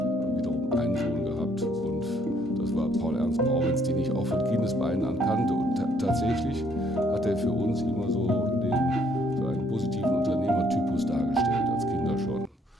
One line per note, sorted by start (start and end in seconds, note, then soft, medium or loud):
0.00 0.66 C3 soft
0.00 0.74 G3 soft
0.00 0.04 C4 soft
0.00 0.40 C4 soft
0.00 0.74 D#4 soft
0.00 0.74 G4 soft
0.00 0.73 C5 medium
0.00 0.71 D#5 medium
0.27 0.49 A#3 soft
0.48 0.71 C4 soft
0.71 3.37 A#2 soft
0.71 1.61 D5 medium
0.96 1.31 D4 soft
1.17 1.52 G4 soft
1.40 1.75 G3 soft
1.62 1.97 G4 soft
1.62 2.96 A#4 soft
1.83 2.19 G3 soft
2.06 2.42 A#3 soft
2.26 2.63 D4 soft
2.50 2.86 G3 soft
2.72 3.08 A#3 soft
2.95 3.17 G#3 soft
3.17 3.40 A#3 soft
3.39 6.03 C3 soft
3.39 4.30 C5 medium
3.63 3.99 D#4 soft
3.88 4.23 G4 soft
4.08 4.44 G3 soft
4.31 4.67 G4 soft
4.31 5.20 D#5 medium
4.53 4.89 G3 soft
4.75 5.11 C4 soft
5.00 5.34 D#4 soft
5.20 5.55 G3 soft
5.20 6.08 G5 medium
5.42 5.77 C4 soft
5.65 5.86 A#3 soft
5.86 6.08 C4 soft
6.08 8.68 D#2 soft
6.08 6.97 F5 medium
6.30 6.66 D#4 soft
6.53 6.88 G4 soft
6.76 7.10 G3 soft
6.96 7.32 G4 soft
6.96 8.27 D#5 medium
7.21 7.55 G3 soft
7.42 7.76 A#2 soft
7.64 7.97 D#4 soft
7.86 8.20 G3 soft
8.08 8.41 A#2 soft
8.29 8.50 G#2 soft
8.29 8.72 D#5 medium
8.52 8.72 A#2 soft
8.72 11.31 C3 soft
8.72 10.03 G5 medium
8.95 9.29 D#4 soft
9.14 9.49 G4 soft
9.37 9.72 G3 soft
9.59 9.94 G4 soft
9.82 10.16 G3 soft
10.03 10.38 C4 soft
10.03 10.46 D#5 medium
10.26 10.60 D#4 soft
10.48 10.83 G3 soft
10.48 11.35 F5 medium
10.71 11.05 C4 soft
10.93 11.14 A#3 soft
11.14 11.35 C4 soft
11.36 12.45 A#2 soft
11.36 12.45 G5 medium
11.60 11.93 D4 soft
11.81 12.15 G4 soft
12.04 12.37 G3 soft
12.24 12.45 G4 soft